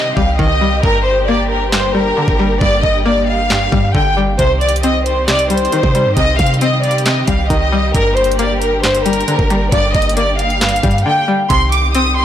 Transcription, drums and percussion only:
0.17 kick loud
0.39 kick loud
0.83 kick loud
1.72 snare loud
1.72 clap medium
2.28 kick medium
2.61 kick loud
2.84 kick loud
3.50 snare loud
3.50 clap medium
3.72 kick loud
3.95 kick loud
4.39 kick loud
4.39 closed hi-hat medium
4.61 closed hi-hat soft
4.69 closed hi-hat medium
4.76 closed hi-hat medium
4.83 closed hi-hat medium
5.06 closed hi-hat medium
5.28 snare loud
5.28 clap loud
5.28 closed hi-hat soft
5.39 closed hi-hat medium
5.50 closed hi-hat medium
5.57 closed hi-hat medium
5.65 closed hi-hat soft
5.72 closed hi-hat medium
5.83 kick medium
5.95 closed hi-hat medium
6.17 kick loud
6.17 closed hi-hat medium
6.39 kick loud
6.39 closed hi-hat medium
6.46 closed hi-hat medium
6.54 closed hi-hat soft
6.61 closed hi-hat medium
6.83 closed hi-hat soft
6.91 closed hi-hat medium
6.98 closed hi-hat medium
7.06 snare loud
7.06 clap medium
7.06 closed hi-hat medium
7.28 kick loud
7.28 closed hi-hat medium
7.50 kick loud
7.50 closed hi-hat medium
7.95 kick loud
7.95 closed hi-hat medium
8.17 closed hi-hat soft
8.24 closed hi-hat medium
8.32 closed hi-hat medium
8.39 closed hi-hat medium
8.62 closed hi-hat medium
8.84 snare loud
8.84 clap medium
8.84 closed hi-hat soft
8.95 closed hi-hat medium
9.06 closed hi-hat medium
9.13 closed hi-hat medium
9.20 closed hi-hat soft
9.28 closed hi-hat medium
9.39 kick medium
9.50 closed hi-hat medium
9.72 kick loud
9.72 closed hi-hat medium
9.95 kick medium
9.95 closed hi-hat soft
9.95 open hi-hat medium
10.02 closed hi-hat medium
10.09 closed hi-hat medium
10.17 closed hi-hat medium
10.39 closed hi-hat medium
10.50 closed hi-hat soft
10.61 snare loud
10.61 clap medium
10.61 closed hi-hat medium
10.69 closed hi-hat medium
10.76 closed hi-hat medium
10.83 kick loud
10.83 closed hi-hat medium
10.91 closed hi-hat medium
10.98 closed hi-hat soft
11.50 kick loud
11.50 closed hi-hat medium
11.72 closed hi-hat medium
11.95 closed hi-hat medium

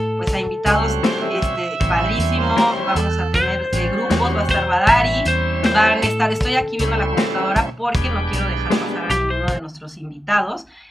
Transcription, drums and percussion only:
0.27 kick medium
0.27 closed hi-hat medium
0.66 closed hi-hat medium
1.04 snare loud
1.04 closed hi-hat medium
1.42 kick medium
1.42 closed hi-hat medium
1.81 kick loud
1.81 closed hi-hat medium
2.20 closed hi-hat medium
2.58 snare loud
2.58 closed hi-hat medium
2.96 closed hi-hat medium
3.34 kick medium
3.34 closed hi-hat medium
3.73 closed hi-hat medium
4.11 snare loud
4.11 closed hi-hat medium
4.49 kick medium
4.49 closed hi-hat medium
4.87 kick loud
4.87 closed hi-hat medium
5.25 closed hi-hat medium
5.64 snare loud
5.64 closed hi-hat medium
6.02 closed hi-hat medium
6.41 kick medium
6.41 closed hi-hat medium
6.79 closed hi-hat medium
7.17 snare medium
7.17 closed hi-hat medium
7.56 kick medium
7.56 closed hi-hat medium
7.95 kick loud
7.95 closed hi-hat medium
8.33 closed hi-hat medium
8.71 snare loud
8.71 closed hi-hat medium
9.10 closed hi-hat medium
9.48 kick medium
9.48 closed hi-hat medium

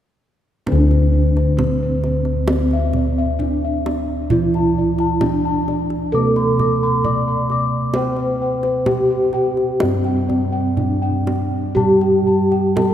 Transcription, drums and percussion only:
0.67 kendang high soft
0.67 kendang low medium
0.91 kendang slap soft
1.37 kendang slap soft
1.59 kendang slap soft
1.59 kendang high medium
1.59 kendang low medium
2.04 kendang slap soft
2.25 kendang slap soft
2.48 kendang high medium
2.71 kendang slap soft
2.93 kendang slap soft
2.93 kendang low medium
3.40 kendang low soft
3.86 kendang slap soft
3.86 kendang high soft
4.30 kendang low medium
4.54 kendang slap soft
4.98 kendang slap soft
5.21 kendang slap soft
5.21 kendang high medium
5.21 kendang low medium
5.68 kendang slap soft
5.90 kendang slap soft
6.36 kendang slap soft
6.59 kendang slap soft
6.59 kendang low soft
7.04 kendang low medium
7.50 kendang slap soft
7.94 kendang high soft
7.94 kendang low medium
8.16 kendang slap soft
8.63 kendang slap soft
8.86 kendang slap soft
8.86 kendang high medium
8.86 kendang low medium
9.33 kendang slap soft
9.57 kendang slap soft
9.80 kendang high medium
10.04 kendang slap soft
10.30 kendang slap soft
10.30 kendang low soft
10.77 kendang low medium
11.27 kendang slap soft
11.27 kendang high soft
11.76 kendang low medium
12.01 kendang slap soft
12.52 kendang slap soft
12.77 kendang slap soft
12.77 kendang high medium
12.77 kendang low medium

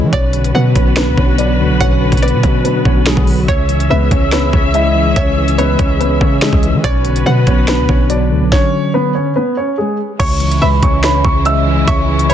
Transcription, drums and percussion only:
0.13 kick loud
0.13 closed hi-hat medium
0.33 closed hi-hat medium
0.44 closed hi-hat medium
0.75 kick medium
0.75 closed hi-hat medium
0.96 finger snap medium
0.96 snare loud
0.96 closed hi-hat medium
1.18 kick medium
1.38 closed hi-hat medium
1.81 kick loud
1.81 closed hi-hat medium
2.12 kick medium
2.12 closed hi-hat medium
2.17 closed hi-hat medium
2.23 closed hi-hat medium
2.28 closed hi-hat medium
2.43 kick loud
2.43 closed hi-hat medium
2.65 closed hi-hat medium
2.85 kick medium
3.06 finger snap medium
3.06 snare loud
3.17 kick loud
3.27 open hi-hat soft
3.48 kick loud
3.48 closed hi-hat medium
3.69 closed hi-hat medium
3.80 closed hi-hat medium
4.11 kick medium
4.11 closed hi-hat medium
4.31 finger snap medium
4.31 snare loud
4.31 closed hi-hat medium
4.53 kick medium
4.74 closed hi-hat medium
5.16 kick loud
5.16 closed hi-hat medium
5.48 closed hi-hat medium
5.59 closed hi-hat medium
5.79 kick medium
5.79 closed hi-hat medium
6.01 closed hi-hat medium
6.21 kick medium
6.41 finger snap medium
6.41 snare loud
6.53 kick loud
6.63 closed hi-hat medium
6.84 kick loud
6.84 closed hi-hat medium
7.05 closed hi-hat medium
7.16 closed hi-hat medium
7.47 kick medium
7.47 closed hi-hat medium
7.67 finger snap medium
7.67 snare loud
7.67 closed hi-hat medium
7.89 kick medium
8.10 closed hi-hat medium
8.52 kick loud
8.52 snare medium
10.20 kick loud
10.20 closed hi-hat medium
10.20 crash loud
10.40 closed hi-hat medium
10.51 closed hi-hat medium
10.82 kick loud
10.82 closed hi-hat medium
11.03 finger snap medium
11.03 snare loud
11.03 closed hi-hat medium
11.25 kick medium
11.45 closed hi-hat medium
11.88 kick loud
11.88 closed hi-hat medium
12.19 closed hi-hat medium
12.30 closed hi-hat medium

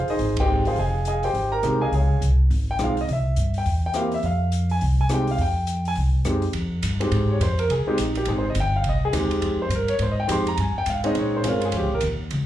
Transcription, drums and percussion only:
0.08 open hi-hat soft
0.19 open hi-hat soft
0.37 kick medium
0.37 ride medium
0.65 open hi-hat soft
0.76 open hi-hat soft
1.05 closed hi-hat medium
1.23 open hi-hat soft
1.35 open hi-hat soft
1.63 cross-stick medium
1.63 closed hi-hat soft
1.93 open hi-hat soft
2.22 closed hi-hat medium
2.51 open hi-hat soft
2.79 cross-stick medium
2.79 closed hi-hat soft
2.97 open hi-hat soft
3.09 open hi-hat soft
3.36 closed hi-hat medium
3.54 open hi-hat soft
3.66 open hi-hat soft
3.94 cross-stick medium
3.94 closed hi-hat soft
4.12 open hi-hat soft
4.23 open hi-hat soft
4.52 closed hi-hat medium
4.69 open hi-hat soft
4.81 open hi-hat soft
5.09 cross-stick medium
5.09 closed hi-hat soft
5.27 open hi-hat soft
5.38 open hi-hat soft
5.67 closed hi-hat soft
5.85 open hi-hat soft
5.95 open hi-hat soft
6.25 cross-stick medium
6.25 closed hi-hat soft
6.42 open hi-hat soft
6.53 ride soft
6.83 hi-hat pedal medium
6.83 ride medium
7.01 ride soft
7.12 ride medium
7.41 hi-hat pedal soft
7.41 ride medium
7.59 ride soft
7.70 ride soft
7.98 hi-hat pedal medium
7.98 ride medium
8.15 ride soft
8.25 ride medium
8.55 hi-hat pedal soft
8.55 ride medium
8.84 ride soft
9.13 hi-hat pedal medium
9.13 ride medium
9.31 ride soft
9.42 ride soft
9.70 hi-hat pedal soft
9.70 ride soft
9.88 ride soft
9.99 ride soft
10.29 hi-hat pedal medium
10.29 ride medium
10.47 ride soft
10.57 ride soft
10.86 hi-hat pedal soft
10.86 ride medium
11.04 ride soft
11.15 ride medium
11.44 hi-hat pedal medium
11.44 ride medium
11.61 ride soft
11.72 ride medium
12.01 hi-hat pedal soft
12.01 ride medium
12.31 ride medium

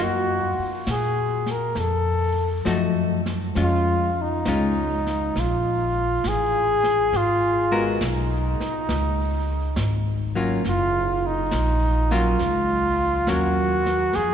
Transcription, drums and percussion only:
0.87 snare medium
0.87 hi-hat pedal medium
1.46 snare soft
1.75 brush sweep medium
1.75 snare soft
2.66 snare medium
2.66 hi-hat pedal soft
3.26 snare soft
3.55 brush sweep soft
3.55 snare soft
4.45 snare medium
4.45 hi-hat pedal medium
5.06 snare soft
5.36 brush sweep soft
5.36 snare soft
6.24 snare medium
6.24 hi-hat pedal soft
6.83 snare soft
7.13 brush sweep soft
7.13 snare soft
8.01 snare medium
8.01 hi-hat pedal medium
8.60 snare soft
8.89 brush sweep medium
8.89 snare soft
9.76 snare medium
9.76 hi-hat pedal medium
10.64 brush sweep soft
10.64 snare soft
11.51 snare medium
11.51 hi-hat pedal medium
12.11 snare soft
12.39 brush sweep soft
12.39 snare soft
13.27 snare medium
13.27 hi-hat pedal soft
13.86 snare soft
14.13 brush sweep soft
14.13 snare soft

